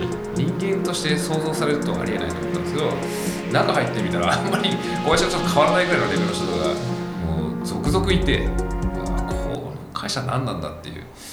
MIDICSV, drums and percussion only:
0, 0, Header, 1, 2, 480
1, 0, Start_track
1, 0, Tempo, 483871
1, 119, Time_signature, 4, 2, 24, 8
1, 9475, End_track
2, 0, Start_track
2, 0, Title_t, "Drums"
2, 119, Note_on_c, 9, 42, 40
2, 218, Note_off_c, 9, 42, 0
2, 242, Note_on_c, 9, 42, 20
2, 341, Note_off_c, 9, 42, 0
2, 360, Note_on_c, 9, 42, 67
2, 459, Note_off_c, 9, 42, 0
2, 478, Note_on_c, 9, 42, 27
2, 478, Note_on_c, 9, 45, 54
2, 577, Note_off_c, 9, 42, 0
2, 577, Note_off_c, 9, 45, 0
2, 601, Note_on_c, 9, 42, 42
2, 700, Note_off_c, 9, 42, 0
2, 721, Note_on_c, 9, 42, 20
2, 820, Note_off_c, 9, 42, 0
2, 843, Note_on_c, 9, 42, 72
2, 942, Note_off_c, 9, 42, 0
2, 962, Note_on_c, 9, 42, 31
2, 1061, Note_off_c, 9, 42, 0
2, 1082, Note_on_c, 9, 42, 39
2, 1181, Note_off_c, 9, 42, 0
2, 1206, Note_on_c, 9, 42, 20
2, 1305, Note_off_c, 9, 42, 0
2, 1325, Note_on_c, 9, 42, 69
2, 1424, Note_off_c, 9, 42, 0
2, 1443, Note_on_c, 9, 42, 29
2, 1543, Note_off_c, 9, 42, 0
2, 1566, Note_on_c, 9, 42, 39
2, 1666, Note_off_c, 9, 42, 0
2, 1691, Note_on_c, 9, 42, 20
2, 1790, Note_off_c, 9, 42, 0
2, 1807, Note_on_c, 9, 42, 68
2, 1907, Note_off_c, 9, 42, 0
2, 1928, Note_on_c, 9, 42, 29
2, 2027, Note_off_c, 9, 42, 0
2, 2046, Note_on_c, 9, 42, 41
2, 2146, Note_off_c, 9, 42, 0
2, 2169, Note_on_c, 9, 42, 20
2, 2268, Note_off_c, 9, 42, 0
2, 2284, Note_on_c, 9, 42, 69
2, 2383, Note_off_c, 9, 42, 0
2, 2408, Note_on_c, 9, 42, 28
2, 2408, Note_on_c, 9, 45, 52
2, 2507, Note_off_c, 9, 42, 0
2, 2507, Note_off_c, 9, 45, 0
2, 2524, Note_on_c, 9, 42, 42
2, 2623, Note_off_c, 9, 42, 0
2, 2643, Note_on_c, 9, 42, 20
2, 2742, Note_off_c, 9, 42, 0
2, 2762, Note_on_c, 9, 42, 66
2, 2861, Note_off_c, 9, 42, 0
2, 2884, Note_on_c, 9, 42, 31
2, 2983, Note_off_c, 9, 42, 0
2, 3002, Note_on_c, 9, 42, 39
2, 3101, Note_off_c, 9, 42, 0
2, 3122, Note_on_c, 9, 42, 20
2, 3221, Note_off_c, 9, 42, 0
2, 3241, Note_on_c, 9, 42, 69
2, 3241, Note_on_c, 9, 45, 58
2, 3340, Note_off_c, 9, 42, 0
2, 3340, Note_off_c, 9, 45, 0
2, 3359, Note_on_c, 9, 42, 29
2, 3459, Note_off_c, 9, 42, 0
2, 3482, Note_on_c, 9, 42, 37
2, 3582, Note_off_c, 9, 42, 0
2, 3599, Note_on_c, 9, 42, 20
2, 3599, Note_on_c, 9, 45, 64
2, 3698, Note_off_c, 9, 42, 0
2, 3698, Note_off_c, 9, 45, 0
2, 3715, Note_on_c, 9, 42, 66
2, 3814, Note_off_c, 9, 42, 0
2, 3839, Note_on_c, 9, 42, 31
2, 3938, Note_off_c, 9, 42, 0
2, 3957, Note_on_c, 9, 42, 40
2, 4056, Note_off_c, 9, 42, 0
2, 4077, Note_on_c, 9, 42, 20
2, 4176, Note_off_c, 9, 42, 0
2, 4194, Note_on_c, 9, 42, 68
2, 4294, Note_off_c, 9, 42, 0
2, 4315, Note_on_c, 9, 42, 28
2, 4315, Note_on_c, 9, 45, 57
2, 4414, Note_off_c, 9, 42, 0
2, 4414, Note_off_c, 9, 45, 0
2, 4437, Note_on_c, 9, 42, 40
2, 4536, Note_off_c, 9, 42, 0
2, 4558, Note_on_c, 9, 42, 18
2, 4658, Note_off_c, 9, 42, 0
2, 4676, Note_on_c, 9, 42, 70
2, 4775, Note_off_c, 9, 42, 0
2, 4796, Note_on_c, 9, 42, 30
2, 4896, Note_off_c, 9, 42, 0
2, 4918, Note_on_c, 9, 42, 39
2, 5017, Note_off_c, 9, 42, 0
2, 5038, Note_on_c, 9, 42, 20
2, 5137, Note_off_c, 9, 42, 0
2, 5157, Note_on_c, 9, 42, 69
2, 5257, Note_off_c, 9, 42, 0
2, 5278, Note_on_c, 9, 42, 30
2, 5377, Note_off_c, 9, 42, 0
2, 5399, Note_on_c, 9, 42, 39
2, 5498, Note_off_c, 9, 42, 0
2, 5517, Note_on_c, 9, 42, 20
2, 5616, Note_off_c, 9, 42, 0
2, 5633, Note_on_c, 9, 42, 72
2, 5732, Note_off_c, 9, 42, 0
2, 5755, Note_on_c, 9, 42, 29
2, 5854, Note_off_c, 9, 42, 0
2, 5876, Note_on_c, 9, 42, 42
2, 5975, Note_off_c, 9, 42, 0
2, 5995, Note_on_c, 9, 42, 19
2, 6094, Note_off_c, 9, 42, 0
2, 6114, Note_on_c, 9, 42, 69
2, 6213, Note_off_c, 9, 42, 0
2, 6235, Note_on_c, 9, 42, 29
2, 6235, Note_on_c, 9, 45, 59
2, 6334, Note_off_c, 9, 42, 0
2, 6334, Note_off_c, 9, 45, 0
2, 6353, Note_on_c, 9, 42, 41
2, 6452, Note_off_c, 9, 42, 0
2, 6478, Note_on_c, 9, 42, 19
2, 6577, Note_off_c, 9, 42, 0
2, 6590, Note_on_c, 9, 42, 76
2, 6690, Note_off_c, 9, 42, 0
2, 6713, Note_on_c, 9, 42, 32
2, 6813, Note_off_c, 9, 42, 0
2, 7793, Note_on_c, 9, 36, 112
2, 7796, Note_on_c, 9, 42, 40
2, 7892, Note_off_c, 9, 36, 0
2, 7895, Note_off_c, 9, 42, 0
2, 7916, Note_on_c, 9, 42, 20
2, 8015, Note_off_c, 9, 42, 0
2, 8032, Note_on_c, 9, 42, 75
2, 8132, Note_off_c, 9, 42, 0
2, 8156, Note_on_c, 9, 42, 28
2, 8156, Note_on_c, 9, 45, 62
2, 8255, Note_off_c, 9, 42, 0
2, 8255, Note_off_c, 9, 45, 0
2, 8275, Note_on_c, 9, 36, 103
2, 8275, Note_on_c, 9, 42, 44
2, 8374, Note_off_c, 9, 36, 0
2, 8374, Note_off_c, 9, 42, 0
2, 8396, Note_on_c, 9, 42, 22
2, 8495, Note_off_c, 9, 42, 0
2, 8517, Note_on_c, 9, 42, 75
2, 8616, Note_off_c, 9, 42, 0
2, 8637, Note_on_c, 9, 42, 31
2, 8736, Note_off_c, 9, 42, 0
2, 8753, Note_on_c, 9, 42, 43
2, 8756, Note_on_c, 9, 36, 111
2, 8852, Note_off_c, 9, 42, 0
2, 8855, Note_off_c, 9, 36, 0
2, 8874, Note_on_c, 9, 42, 20
2, 8973, Note_off_c, 9, 42, 0
2, 8989, Note_on_c, 9, 42, 76
2, 9088, Note_off_c, 9, 42, 0
2, 9113, Note_on_c, 9, 42, 31
2, 9212, Note_off_c, 9, 42, 0
2, 9235, Note_on_c, 9, 42, 38
2, 9238, Note_on_c, 9, 36, 115
2, 9334, Note_off_c, 9, 42, 0
2, 9337, Note_off_c, 9, 36, 0
2, 9354, Note_on_c, 9, 42, 22
2, 9453, Note_off_c, 9, 42, 0
2, 9475, End_track
0, 0, End_of_file